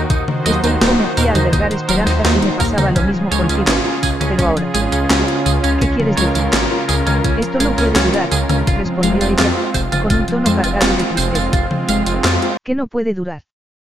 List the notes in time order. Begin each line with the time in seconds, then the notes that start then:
Already playing: D#3 D#4 F#4
0.10 D#2 A#2 D#4 C5, kick, closed hi-hat, tambourine
0.28 D#3, mid tom
0.46 D#2 F#3 D#5, closed hi-hat, tambourine
0.64 D#2 D#4, closed hi-hat, tambourine
0.81 D#1 A#3 D#4, snare, closed hi-hat, tambourine
1.00 D#4
1.17 D#2 A#2 A#4, open hi-hat, tambourine
1.35 D#2 D#4, closed hi-hat, mid tom, tambourine
1.53 D#2 A#2 D#4, kick, closed hi-hat, tambourine
1.71 D#3, closed hi-hat
1.89 D#1 F#3 A#4, closed hi-hat, tambourine
2.06 D#2 D#4, snare, closed hi-hat, tambourine
2.24 D#2 A#3 D#4, snare, closed hi-hat, tambourine
2.42 D#4, closed hi-hat
2.60 D#2 A#2 A#4, kick, open hi-hat, tambourine
2.78 D#2 D#4, closed hi-hat, mid tom, tambourine
2.95 C#2 C#3 C#4 F4 G#4, kick, closed hi-hat, tambourine
3.14 F3
3.31 C#2 G#3 C#5, closed hi-hat, tambourine
3.49 C#2 C#4, closed hi-hat, tambourine
3.67 G#1 C#4, snare, clap, closed hi-hat, tambourine
3.85 F4
4.03 C#2 C#3 G#4, kick, open hi-hat, tambourine
4.21 C#2 C#4, closed hi-hat, mid tom, tambourine
4.38 C#2 C#3 C#4, kick, closed hi-hat, tambourine
4.57 F3, closed hi-hat
4.74 G#1 G#3 G#4, closed hi-hat, tambourine
4.92 C#2 C#4, closed hi-hat, tambourine
5.10 C#2 C#4, snare, clap, closed hi-hat, tambourine
5.28 F4, closed hi-hat
5.46 C#2 C#3 G#4, open hi-hat, tambourine
5.64 C#2 C#4, closed hi-hat, tambourine
5.81 C#2 C#3 C#4 A#4, kick, closed hi-hat, tambourine
5.99 F3, mid tom
6.17 C#2 G#3 C#5, closed hi-hat, tambourine
6.35 C#2 C#4, closed hi-hat, tambourine
6.52 G#1 C#4, snare, clap, closed hi-hat, tambourine
6.71 F4
6.88 C#2 C#3 G#4, open hi-hat, tambourine
7.06 C#2 C#4, closed hi-hat, mid tom, tambourine
7.24 C#2 C#3 C#4, kick, closed hi-hat, tambourine
7.42 F3, closed hi-hat
7.60 G#1 G#3 G#4, closed hi-hat, tambourine
7.78 C#2 C#4, snare, closed hi-hat, tambourine
7.96 C#2 C#4, snare, clap, closed hi-hat, tambourine
8.14 F4, closed hi-hat
8.31 C#2 C#3 G#4, open hi-hat, tambourine
8.49 C#2 C#4, closed hi-hat, mid tom, tambourine
8.67 F1 C3 G#3 C4 F4, kick, closed hi-hat, tambourine
8.86 F3
9.03 F1 G#3 F5, closed hi-hat, tambourine
9.21 F1 F4, closed hi-hat, tambourine
9.38 F2 C4 F4, snare, clap, closed hi-hat, tambourine
9.57 F4
9.74 F1 C3 C5, kick, open hi-hat, tambourine
9.92 F1 F4, closed hi-hat, mid tom, tambourine
10.10 F1 C3 F4, kick, closed hi-hat, tambourine
10.28 F3, closed hi-hat
10.46 F2 G#3 C5, closed hi-hat, tambourine
10.64 F1 F4, closed hi-hat, tambourine
10.81 F1 C4 F4, snare, clap, closed hi-hat, tambourine
10.99 F4, closed hi-hat
11.17 F1 C3 C5, open hi-hat, tambourine
11.35 F1 F4, closed hi-hat, tambourine
11.53 F1 C3 F4, kick, closed hi-hat, tambourine
11.71 F3, mid tom
11.89 F1 G#3 F5, closed hi-hat, tambourine
12.06 F1 F4, closed hi-hat, tambourine
12.24 F2 C4 F4, snare, clap, closed hi-hat, tambourine
12.42 F4, closed hi-hat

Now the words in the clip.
Este hijo me hacía albergar esperanzas y me pasaba lo mismo contigo, pero ahora. ¿Qué quieres decir? Esto no puede durar, respondió ella, con un tono cargado de tristeza. ¿Qué no puede durar?